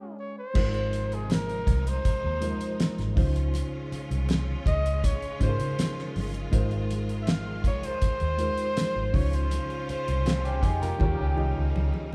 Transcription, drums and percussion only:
0.55 kick loud
0.55 crash loud
0.55 muted conga soft
0.74 closed hi-hat soft
0.93 closed hi-hat medium
1.12 closed hi-hat medium
1.30 snare loud
1.30 closed hi-hat medium
1.30 high conga medium
1.49 closed hi-hat soft
1.67 kick loud
1.67 closed hi-hat medium
1.67 muted conga medium
1.87 closed hi-hat medium
2.05 kick medium
2.05 closed hi-hat medium
2.42 closed hi-hat medium
2.61 closed hi-hat medium
2.80 snare loud
2.80 closed hi-hat loud
2.80 high conga medium
2.98 snare soft
2.98 closed hi-hat soft
3.17 kick loud
3.17 open hi-hat medium
3.17 high conga medium
3.36 closed hi-hat medium
3.54 closed hi-hat medium
3.54 muted conga soft
3.92 closed hi-hat medium
3.92 muted conga soft
4.11 closed hi-hat medium
4.29 snare loud
4.29 closed hi-hat medium
4.29 high conga medium
4.66 kick medium
4.66 closed hi-hat medium
4.66 muted conga medium
4.86 closed hi-hat medium
5.04 kick loud
5.04 closed hi-hat loud
5.04 low conga medium
5.22 closed hi-hat soft
5.41 kick medium
5.41 closed hi-hat medium
5.60 closed hi-hat medium
5.79 snare loud
5.79 closed hi-hat loud
5.79 high conga medium
5.99 snare soft
6.16 open hi-hat medium
6.16 high conga medium
6.34 closed hi-hat medium
6.53 kick loud
6.53 closed hi-hat medium
6.53 muted conga soft
6.71 closed hi-hat soft
6.91 closed hi-hat medium
6.91 muted conga soft
7.09 closed hi-hat medium
7.27 snare loud
7.27 closed hi-hat medium
7.27 high conga medium
7.64 kick loud
7.64 closed hi-hat medium
7.64 muted conga soft
7.83 closed hi-hat medium
8.02 kick medium
8.02 closed hi-hat loud
8.20 closed hi-hat soft
8.39 closed hi-hat medium
8.58 closed hi-hat medium
8.77 snare loud
8.77 closed hi-hat loud
8.77 high conga medium
9.14 kick loud
9.14 open hi-hat medium
9.14 high conga medium
9.33 closed hi-hat medium
9.51 closed hi-hat medium
9.51 muted conga soft
9.70 closed hi-hat soft
9.89 closed hi-hat medium
10.08 closed hi-hat medium
10.26 snare loud
10.26 closed hi-hat medium
10.26 high conga medium
10.45 closed hi-hat soft
10.63 kick loud
10.63 closed hi-hat medium
10.63 muted conga medium
10.82 closed hi-hat medium
10.82 low conga medium
11.00 kick loud
11.00 low conga medium
11.38 low conga medium
11.76 high conga medium
11.94 high conga medium

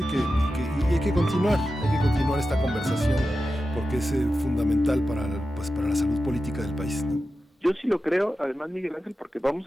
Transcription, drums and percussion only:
0.16 snare medium
0.31 floor tom medium
0.82 kick loud
0.82 floor tom medium
1.15 kick medium
1.15 mid tom medium
1.49 snare medium
1.49 floor tom medium
1.83 mid tom medium
2.00 floor tom medium
2.00 mid tom medium
2.17 kick medium
2.51 floor tom medium
2.86 snare medium
3.02 floor tom medium
3.17 kick medium
3.17 crash medium

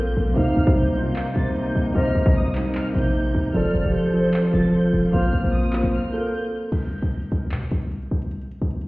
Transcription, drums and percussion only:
0.08 closed hi-hat medium
0.27 closed hi-hat medium
0.36 closed hi-hat medium
0.47 closed hi-hat medium
0.57 closed hi-hat medium
0.67 kick loud
0.67 closed hi-hat medium
0.76 closed hi-hat medium
0.87 closed hi-hat medium
0.96 closed hi-hat medium
1.16 clap loud
1.16 closed hi-hat medium
1.27 closed hi-hat medium
1.35 closed hi-hat medium
1.46 closed hi-hat medium
1.56 closed hi-hat medium
1.67 closed hi-hat medium
1.86 closed hi-hat medium
1.95 closed hi-hat medium
2.06 closed hi-hat medium
2.16 closed hi-hat medium
2.26 kick loud
2.26 closed hi-hat medium
2.35 closed hi-hat medium
2.45 closed hi-hat medium
2.55 clap medium
2.55 open hi-hat medium
2.75 clap loud
2.75 closed hi-hat medium
2.86 closed hi-hat medium
2.94 closed hi-hat medium
3.05 closed hi-hat medium
3.15 closed hi-hat medium
3.25 closed hi-hat medium
3.45 closed hi-hat medium
3.54 closed hi-hat medium
3.65 closed hi-hat medium
3.75 closed hi-hat medium
3.85 closed hi-hat medium
3.94 closed hi-hat medium
4.04 closed hi-hat medium
4.14 closed hi-hat medium
4.34 clap loud
4.34 closed hi-hat medium
4.45 closed hi-hat medium
4.53 closed hi-hat medium
4.64 closed hi-hat medium
4.74 closed hi-hat medium
4.84 closed hi-hat medium
5.04 closed hi-hat medium
5.13 closed hi-hat medium
5.24 closed hi-hat medium
5.34 closed hi-hat medium
5.44 closed hi-hat medium
5.53 closed hi-hat medium
5.63 closed hi-hat medium
5.73 clap medium
5.73 open hi-hat medium
6.72 closed hi-hat medium
6.72 crash loud
6.83 closed hi-hat medium
6.92 closed hi-hat medium
7.03 closed hi-hat medium
7.12 closed hi-hat medium
7.22 closed hi-hat medium
7.32 closed hi-hat medium
7.51 clap loud
7.51 closed hi-hat medium
7.62 closed hi-hat medium
7.71 closed hi-hat medium
7.82 closed hi-hat medium
7.92 closed hi-hat medium
8.02 closed hi-hat medium
8.22 closed hi-hat medium
8.31 closed hi-hat medium
8.41 closed hi-hat medium
8.51 closed hi-hat medium
8.62 closed hi-hat medium
8.71 closed hi-hat medium
8.81 closed hi-hat medium

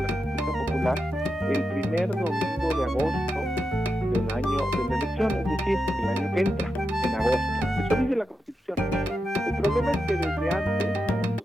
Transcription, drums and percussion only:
0.09 high bongo medium
0.09 high conga medium
0.09 high timbale medium
0.09 low timbale medium
0.09 claves medium
0.23 high bongo soft
0.38 high bongo medium
0.38 high conga soft
0.38 high timbale medium
0.38 claves medium
0.53 high conga soft
0.67 high bongo soft
0.67 low bongo medium
0.67 high conga soft
0.67 high timbale medium
0.67 low timbale medium
0.82 high bongo soft
0.82 high conga medium
0.96 high bongo medium
0.96 high conga soft
0.96 high timbale medium
0.96 claves medium
1.11 high bongo soft
1.11 high conga soft
1.25 high bongo medium
1.25 high conga medium
1.25 high timbale medium
1.25 low timbale medium
1.40 high bongo soft
1.54 high bongo medium
1.54 high conga soft
1.54 high timbale medium
1.54 claves medium
1.69 high conga soft
1.83 high bongo soft
1.83 low bongo medium
1.83 high conga medium
1.83 high timbale medium
1.83 low timbale medium
1.98 high bongo soft
1.98 high conga medium
1.98 high timbale medium
1.98 claves medium
2.12 high bongo medium
2.12 high conga soft
2.26 high bongo soft
2.26 high conga soft
2.26 high timbale medium
2.41 high bongo medium
2.41 high conga medium
2.41 high timbale medium
2.41 low timbale medium
2.41 claves medium
2.56 high bongo soft
2.70 high bongo medium
2.70 high conga soft
2.70 high timbale medium
2.70 claves medium
2.85 high conga soft
2.99 high bongo soft
2.99 low bongo medium
2.99 high conga soft
2.99 high timbale medium
2.99 low timbale medium
3.14 high bongo soft
3.14 high conga medium
3.28 high bongo medium
3.28 high timbale medium
3.28 claves medium
3.43 high bongo soft
3.43 high conga soft
3.57 high bongo medium
3.57 high conga medium
3.57 high timbale medium
3.57 low timbale medium
3.71 high bongo soft
3.86 high bongo medium
3.86 high conga soft
3.86 high timbale medium
3.86 claves medium
4.01 high conga soft
4.15 high bongo soft
4.15 low bongo medium
4.15 high conga medium
4.15 high timbale medium
4.15 low timbale medium
4.30 high bongo soft
4.30 high timbale medium
4.30 claves medium
4.44 high bongo medium
4.44 high conga soft
4.58 high bongo soft
4.58 high conga soft
4.58 high timbale medium
4.73 high bongo medium
4.73 high conga medium
4.73 high timbale medium
4.73 low timbale medium
4.73 claves medium
4.88 high bongo soft
5.01 high bongo medium
5.01 high conga soft
5.01 high timbale medium
5.01 claves medium
5.17 high conga soft
5.30 high bongo soft
5.30 low bongo medium
5.30 high conga soft
5.30 high timbale medium
5.30 low timbale medium
5.45 high bongo soft
5.45 high conga medium
5.59 high bongo medium
5.59 high conga soft
5.59 high timbale medium
5.59 claves medium
5.74 high bongo soft
5.74 high conga soft
5.88 high bongo medium
5.88 high conga medium
5.88 high timbale medium
5.88 low timbale medium
6.03 high bongo soft
6.16 high bongo medium
6.16 high conga soft
6.16 high timbale medium
6.16 claves medium
6.31 high conga soft
6.46 high bongo soft
6.46 low bongo medium
6.46 high conga medium
6.46 high timbale medium
6.46 low timbale medium
6.60 high bongo soft
6.60 high conga medium
6.60 high timbale medium
6.60 claves medium
6.75 high bongo medium
6.89 high bongo soft
6.89 high conga soft
6.89 high timbale medium
7.04 high bongo medium
7.04 high conga medium
7.04 high timbale medium
7.04 low timbale medium
7.04 claves medium
7.19 high bongo soft
7.32 high bongo medium
7.32 high conga soft
7.32 high timbale medium
7.32 claves medium
7.49 high conga soft
7.62 high bongo soft
7.62 low bongo medium
7.62 high conga soft
7.62 high timbale medium
7.62 low timbale medium
7.76 high bongo soft
7.76 high conga medium
7.90 low bongo medium
7.90 high conga medium
7.90 high timbale loud
7.90 claves medium
8.77 low bongo loud
8.77 high conga loud
8.77 high timbale medium
8.77 claves loud
8.92 low bongo loud
8.92 high conga medium
8.92 high timbale medium
8.92 claves medium
9.06 high bongo medium
9.06 high conga soft
9.06 high timbale medium
9.22 high conga soft
9.35 high bongo medium
9.35 high conga medium
9.35 high timbale medium
9.35 low timbale medium
9.51 high conga soft
9.64 high bongo medium
9.64 high conga soft
9.64 low conga medium
9.64 high timbale medium
9.80 high conga soft
9.80 low conga medium
9.93 high bongo medium
9.93 low bongo medium
9.93 high conga medium
9.93 high timbale medium
9.93 low timbale medium
10.08 high conga soft
10.08 high timbale medium
10.22 high bongo medium
10.22 high conga soft
10.22 high timbale medium
10.37 high bongo soft
10.37 high conga soft
10.51 high bongo medium
10.51 high conga medium
10.51 high timbale medium
10.51 low timbale medium
10.66 high bongo soft
10.80 high bongo medium
10.80 high conga soft
10.80 high timbale medium
10.94 high bongo soft
10.94 high conga soft
10.94 high timbale medium
11.08 high bongo medium
11.08 low bongo medium
11.08 high conga medium
11.08 low timbale medium
11.23 high conga medium
11.23 high timbale medium

